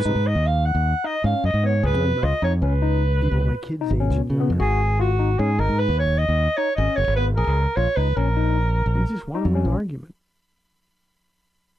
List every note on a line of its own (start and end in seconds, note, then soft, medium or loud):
0.00 0.28 B4 medium
0.05 0.14 G#2 medium
0.05 0.25 D#4 medium
0.15 0.34 G#2 medium
0.27 0.48 D#5 medium
0.35 0.72 D#2 medium
0.46 0.67 F5 medium
0.66 1.07 F#5 medium
0.75 0.93 D#2 medium
1.04 1.14 D#4 medium
1.04 1.24 D#5 medium
1.24 1.33 G#2 medium
1.24 1.44 C#4 medium
1.24 1.43 F5 medium
1.44 1.53 F#2 medium
1.44 1.63 D#5 medium
1.54 1.81 G#2 medium
1.63 1.73 B3 medium
1.63 1.83 C#5 medium
1.83 1.92 C#2 medium
1.83 2.03 G#4 medium
1.83 2.25 B4 medium
1.93 2.11 F2 medium
2.23 2.32 C#2 medium
2.23 2.33 F4 medium
2.23 2.43 D#5 medium
2.42 2.61 F2 medium
2.42 2.52 D#4 medium
2.42 2.52 C#5 medium
2.62 3.27 C#2 medium
2.62 2.72 C#4 medium
2.62 3.77 B4 medium
2.82 3.02 D#4 medium
3.31 3.50 C#2 medium
3.81 3.91 D#4 medium
3.91 4.09 G#1 medium
4.00 4.21 C#4 medium
4.10 4.19 C#2 medium
4.30 4.48 C#3 medium
4.40 4.50 B3 medium
4.50 4.59 F2 medium
4.60 5.35 G#1 loud
4.60 4.80 F#4 medium
4.60 4.97 G#4 medium
4.99 5.09 F4 medium
4.99 5.41 F#4 medium
5.19 5.29 D#4 medium
5.39 5.57 G#2 medium
5.39 5.49 C#4 medium
5.39 5.61 G#4 medium
5.59 5.68 G#1 medium
5.59 5.80 D#4 medium
5.59 5.80 A#4 medium
5.69 5.87 G#2 medium
5.79 5.98 B4 medium
5.89 6.25 D#2 medium
5.99 6.20 C#5 medium
6.18 6.59 D#5 loud
6.29 6.47 D#2 medium
6.57 6.68 D#4 medium
6.57 6.76 C#5 medium
6.76 6.87 G#1 medium
6.76 6.98 C#4 medium
6.76 6.97 D#5 medium
6.96 7.07 F#1 medium
6.96 7.15 C#5 medium
7.07 7.35 G#1 medium
7.16 7.28 B3 medium
7.16 7.25 B4 medium
7.36 7.46 A#1 loud
7.36 7.58 G#4 medium
7.36 7.78 A#4 medium
7.47 7.65 C#2 medium
7.76 7.86 A#1 medium
7.76 7.87 F4 medium
7.76 7.98 C#5 medium
7.96 8.15 C#2 medium
7.96 8.07 D#4 medium
7.96 8.18 B4 medium
8.16 8.82 A#1 medium
8.16 8.27 C#4 medium
8.16 9.35 A#4 medium
8.36 8.57 D#4 medium
8.86 9.04 A#1 medium
9.35 9.45 D#4 medium
9.45 9.63 F2 medium
9.55 9.75 C#4 medium
9.65 9.74 A#1 medium